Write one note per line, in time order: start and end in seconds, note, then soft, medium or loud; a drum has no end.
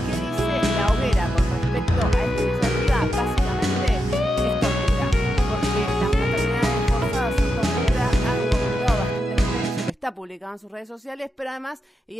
0.00 0.24 B1 medium
0.00 0.59 B2 medium
0.00 0.39 E3 soft
0.00 0.30 G#3 medium
0.00 0.30 B3 medium
0.00 0.39 B3 medium
0.00 0.30 E4 medium
0.00 0.36 E4 medium
0.00 0.30 G#4 medium
0.00 9.90 G#4 medium
0.00 2.11 B4 medium
0.00 2.09 G#5 medium
0.13 0.21 E3 medium
0.13 1.59 E4 loud
0.13 closed hi-hat medium
0.27 muted clean electric guitar stroke soft
0.37 0.56 B1 loud
0.37 0.46 F#3 medium
0.37 0.80 G#3 medium
0.37 0.80 B3 medium
0.37 1.14 B3 soft
0.37 1.13 E4 medium
0.37 0.80 E4 medium
0.37 0.80 G#4 medium
0.37 closed hi-hat medium
0.63 0.81 B1 loud
0.63 0.71 G#3 medium
0.63 snare loud
0.63 closed hi-hat medium
0.77 muted clean electric guitar stroke soft
0.87 1.06 B1 medium
0.87 1.70 G#3 medium
0.87 1.71 B3 medium
0.87 1.71 E4 medium
0.87 1.71 G#4 medium
0.87 kick medium
0.87 closed hi-hat medium
1.02 1.08 G#3 medium
1.11 1.31 B1 loud
1.11 2.12 E3 medium
1.11 2.13 B3 medium
1.11 kick loud
1.11 closed hi-hat medium
1.17 2.15 E4 medium
1.38 1.56 B1 loud
1.38 1.46 F#3 medium
1.38 kick medium
1.38 closed hi-hat medium
1.63 1.81 B1 medium
1.63 high tom medium
1.77 1.83 E3 medium
1.88 2.06 A#1 medium
1.88 muted clean electric guitar stroke soft
1.88 mid tom loud
2.01 2.11 G#3 medium
2.01 2.08 G#3 medium
2.01 2.11 B3 medium
2.01 2.11 E4 medium
2.01 2.11 G#4 medium
2.01 floor tom loud
2.12 2.31 B1 loud
2.12 2.38 B2 medium
2.12 2.84 B2 medium
2.12 2.38 F#3 medium
2.12 2.34 B3 medium
2.12 2.21 B3 medium
2.12 2.36 B3 medium
2.12 2.34 D#4 medium
2.12 2.34 F#4 medium
2.12 2.34 G#4 medium
2.12 2.64 B4 loud
2.12 3.86 D#5 medium
2.12 3.86 F#5 medium
2.12 kick loud
2.12 closed hi-hat medium
2.27 muted clean electric guitar stroke soft
2.37 2.56 B1 loud
2.37 3.13 F#3 soft
2.37 3.13 B3 medium
2.37 2.80 B3 medium
2.37 2.46 C#4 medium
2.37 2.80 D#4 medium
2.37 2.80 F#4 medium
2.37 2.80 G#4 medium
2.37 closed hi-hat medium
2.62 2.81 B1 medium
2.62 2.71 D#4 medium
2.62 3.12 A#4 medium
2.62 snare loud
2.62 closed hi-hat medium
2.77 muted clean electric guitar stroke soft
2.87 3.06 B1 medium
2.87 3.70 B3 medium
2.87 3.71 D#4 medium
2.87 3.71 F#4 medium
2.87 3.71 G#4 medium
2.87 kick medium
2.87 closed hi-hat medium
3.02 3.08 D#4 medium
3.12 3.31 B1 loud
3.12 3.87 B2 medium
3.12 3.89 F#3 medium
3.12 3.88 B3 medium
3.12 3.39 G#4 medium
3.12 closed hi-hat medium
3.38 3.56 B1 medium
3.38 3.46 C#4 medium
3.38 3.87 F#4 medium
3.38 kick medium
3.38 closed hi-hat medium
3.62 3.81 F#2 medium
3.62 muted clean electric guitar stroke soft
3.62 snare loud
3.62 closed hi-hat medium
3.76 3.83 B3 medium
3.87 4.24 B1 medium
3.87 4.59 B2 medium
3.87 4.39 F#3 soft
3.87 4.30 G#3 medium
3.87 3.96 G#3 medium
3.87 4.30 C#4 medium
3.87 4.39 C#4 medium
3.87 4.36 F#4 medium
3.87 3.99 F#4 medium
3.87 4.30 F#4 medium
3.87 4.30 G#4 medium
3.87 6.10 C#5 medium
3.87 6.11 F#5 medium
3.87 6.10 C#6 medium
3.87 kick loud
3.87 open hi-hat medium
4.13 4.21 F#3 medium
4.13 4.59 D#5 loud
4.13 closed hi-hat medium
4.27 muted clean electric guitar stroke soft
4.37 4.56 B1 medium
4.37 4.80 G#3 medium
4.37 4.46 B3 medium
4.37 4.80 C#4 medium
4.37 5.14 C#4 soft
4.37 5.12 F#4 medium
4.37 4.80 F#4 medium
4.37 4.80 G#4 medium
4.37 closed hi-hat medium
4.62 4.81 B1 loud
4.62 4.71 C#4 medium
4.62 5.09 C#5 loud
4.62 snare loud
4.62 closed hi-hat medium
4.77 muted clean electric guitar stroke soft
4.87 5.06 B1 loud
4.87 5.70 G#3 medium
4.87 5.70 C#4 medium
4.87 5.71 F#4 medium
4.87 5.71 G#4 medium
4.87 kick medium
4.87 closed hi-hat medium
5.02 5.08 C#4 medium
5.11 5.31 B1 loud
5.11 6.12 F#3 medium
5.11 6.13 C#4 medium
5.11 5.39 A#4 loud
5.11 kick loud
5.11 closed hi-hat medium
5.17 6.15 F#4 medium
5.38 5.56 B1 medium
5.38 5.46 B3 medium
5.38 5.87 G#4 loud
5.38 kick medium
5.38 closed hi-hat medium
5.63 5.81 B1 medium
5.63 snare loud
5.63 closed hi-hat medium
5.77 5.83 G#3 medium
5.87 6.06 A#1 medium
5.87 6.11 G#4 medium
5.87 muted clean electric guitar stroke soft
5.87 open hi-hat medium
6.01 6.08 F#3 medium
6.01 6.11 G#3 medium
6.01 6.11 C#4 medium
6.01 6.11 F#4 medium
6.01 6.11 G#4 medium
6.12 6.31 B1 loud
6.12 6.84 B2 medium
6.12 6.38 C#3 medium
6.12 6.38 G#3 medium
6.12 6.33 B3 medium
6.12 6.34 C#4 medium
6.12 6.21 C#4 medium
6.12 6.36 C#4 medium
6.12 6.34 E4 medium
6.12 6.34 G#4 medium
6.12 6.64 A#4 loud
6.12 7.86 C#5 medium
6.12 9.90 E5 medium
6.12 9.90 G#5 medium
6.12 kick loud
6.12 closed hi-hat medium
6.27 muted clean electric guitar stroke soft
6.37 6.56 B1 loud
6.37 7.13 G#3 soft
6.37 6.79 B3 medium
6.37 7.13 C#4 medium
6.37 6.80 C#4 medium
6.37 6.46 D#4 medium
6.37 6.80 E4 medium
6.37 6.80 G#4 medium
6.37 closed hi-hat medium
6.63 6.81 B1 loud
6.63 6.71 E4 medium
6.63 7.03 G#4 medium
6.63 snare loud
6.63 closed hi-hat medium
6.77 muted clean electric guitar stroke soft
6.87 7.06 B1 loud
6.87 7.70 B3 medium
6.87 7.70 C#4 medium
6.87 7.71 E4 medium
6.87 7.71 G#4 medium
6.87 kick medium
6.87 closed hi-hat medium
7.02 7.08 E4 medium
7.02 7.12 A#4 medium
7.12 7.31 B1 loud
7.12 7.88 C#3 medium
7.12 7.89 G#3 medium
7.12 7.88 C#4 medium
7.12 7.65 B4 loud
7.12 closed hi-hat medium
7.38 7.56 B1 medium
7.38 7.46 C#4 medium
7.38 kick medium
7.38 closed hi-hat medium
7.63 7.81 E2 medium
7.63 7.79 G#4 medium
7.63 muted clean electric guitar stroke soft
7.63 snare loud
7.63 closed hi-hat medium
7.77 7.83 B3 medium
7.77 7.90 A#4 medium
7.87 8.06 B1 medium
7.87 8.11 B2 medium
7.87 8.14 E3 medium
7.87 8.11 G#3 medium
7.87 7.96 G#3 medium
7.87 8.11 B3 medium
7.87 8.13 B3 medium
7.87 8.12 E4 medium
7.87 7.95 F#4 medium
7.87 9.90 B4 medium
7.87 9.88 B4 loud
7.87 kick loud
7.87 open hi-hat medium
7.94 8.16 G#4 medium
8.12 8.31 B1 loud
8.12 8.30 B2 medium
8.12 8.31 E3 loud
8.12 8.30 G#3 loud
8.12 8.30 B3 medium
8.12 8.31 B3 medium
8.12 8.30 E4 loud
8.12 8.31 E4 medium
8.12 kick loud
8.12 snare loud
8.12 crash medium
8.19 8.34 G#4 loud
8.51 8.69 B1 loud
8.51 8.68 G#3 loud
8.51 8.68 B3 loud
8.51 8.70 B3 loud
8.51 8.68 E4 loud
8.51 8.69 B4 loud
8.51 kick loud
8.51 snare loud
8.87 9.06 B1 loud
8.87 9.05 E3 loud
8.87 9.05 G#3 loud
8.87 9.05 B3 loud
8.87 9.07 B3 loud
8.87 9.06 E4 medium
8.87 9.06 G#4 medium
8.87 kick loud
8.87 snare loud
8.92 9.08 E4 loud
9.37 9.56 B1 medium
9.37 9.55 E3 medium
9.37 9.55 G#3 loud
9.37 9.55 B3 loud
9.37 9.56 B3 loud
9.37 9.56 E4 medium
9.37 9.56 G#4 loud
9.37 kick loud
9.37 snare loud
9.37 crash medium
9.42 9.58 E4 loud
9.63 snare medium
9.77 snare medium